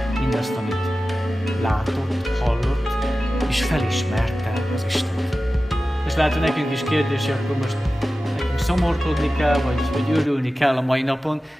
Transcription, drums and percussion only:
0.16 ride
0.32 snare, ride
0.71 ride
1.09 ride
1.47 ride
1.70 kick
1.86 snare, ride
2.10 snare
2.25 ride
2.46 kick
2.63 kick, ride
3.02 snare, ride
3.40 snare, ride
3.63 snare
3.80 ride
4.17 kick, ride
4.39 ride
4.56 ride
4.94 snare, ride
5.17 snare
5.33 kick, ride
5.54 kick
5.71 kick, ride
6.10 ride
6.31 ride
6.47 snare, ride
6.86 ride
7.25 ride
7.63 ride
7.85 kick
8.01 snare, ride
8.25 snare
8.39 ride
8.62 kick
8.78 kick, ride
9.17 snare, ride
9.55 snare, ride
9.78 snare
9.93 snare, ride
10.15 snare, ride

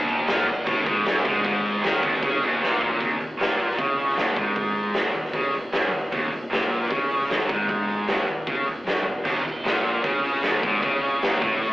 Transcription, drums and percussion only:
0.09 crash
0.28 snare, crash
0.48 crash
0.66 kick, crash
0.86 kick, crash
1.06 snare, crash
1.25 kick, crash
1.45 kick, crash
1.65 crash
1.84 snare, crash
2.03 kick, crash
2.13 snare
2.23 kick, crash
2.43 crash
2.63 snare
2.81 floor tom
3.00 kick, open hi-hat
3.20 open hi-hat
3.40 snare, open hi-hat
3.60 open hi-hat
3.71 snare
3.79 kick, open hi-hat
3.99 open hi-hat
4.09 snare
4.17 snare, open hi-hat
4.36 kick, open hi-hat
4.56 kick, open hi-hat
4.75 open hi-hat
4.94 snare, open hi-hat
5.15 open hi-hat
5.25 snare
5.33 kick, open hi-hat
5.53 open hi-hat
5.72 snare, open hi-hat
5.93 open hi-hat
6.12 kick, open hi-hat
6.33 open hi-hat
6.52 snare, open hi-hat
6.72 open hi-hat
6.83 snare
6.91 kick, open hi-hat
7.10 open hi-hat
7.22 snare
7.30 snare, open hi-hat
7.49 kick, open hi-hat
7.69 kick, open hi-hat
7.88 open hi-hat
8.08 snare, open hi-hat
8.28 open hi-hat
8.47 kick, open hi-hat
8.67 open hi-hat
8.87 snare, open hi-hat
9.05 high tom
9.25 kick, open hi-hat, crash
9.45 open hi-hat
9.65 snare, open hi-hat
9.84 open hi-hat
10.04 kick, open hi-hat
10.25 open hi-hat
10.35 snare
10.43 snare, open hi-hat
10.63 kick, open hi-hat
10.83 kick, open hi-hat
11.02 open hi-hat
11.22 snare, open hi-hat
11.42 kick, open hi-hat
11.62 open hi-hat

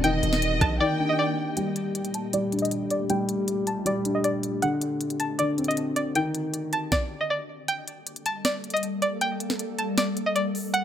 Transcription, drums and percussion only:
0.04 closed hi-hat
0.23 closed hi-hat
0.33 snare
0.42 closed hi-hat
0.61 kick, cross-stick, closed hi-hat
1.57 closed hi-hat
1.76 closed hi-hat
1.95 closed hi-hat
2.05 closed hi-hat
2.14 closed hi-hat
2.33 closed hi-hat
2.52 closed hi-hat
2.59 closed hi-hat
2.65 closed hi-hat
2.71 closed hi-hat
2.90 closed hi-hat
3.10 closed hi-hat
3.29 closed hi-hat
3.48 closed hi-hat
3.67 closed hi-hat
3.86 closed hi-hat
4.05 closed hi-hat
4.24 closed hi-hat
4.43 closed hi-hat
4.62 closed hi-hat
4.82 closed hi-hat
5.01 closed hi-hat
5.10 closed hi-hat
5.20 closed hi-hat
5.39 closed hi-hat
5.58 closed hi-hat
5.64 closed hi-hat
5.71 closed hi-hat
5.77 closed hi-hat
5.96 closed hi-hat
6.15 closed hi-hat
6.35 closed hi-hat
6.54 closed hi-hat
6.73 closed hi-hat
6.92 kick, snare
7.68 closed hi-hat
7.88 closed hi-hat
8.07 closed hi-hat
8.16 closed hi-hat
8.26 closed hi-hat
8.45 snare, closed hi-hat
8.64 closed hi-hat
8.70 closed hi-hat
8.77 closed hi-hat
8.83 closed hi-hat
9.02 closed hi-hat
9.21 closed hi-hat
9.40 closed hi-hat
9.50 snare
9.59 closed hi-hat
9.79 closed hi-hat
9.98 snare, closed hi-hat
10.17 closed hi-hat
10.36 closed hi-hat
10.55 open hi-hat
10.74 closed hi-hat

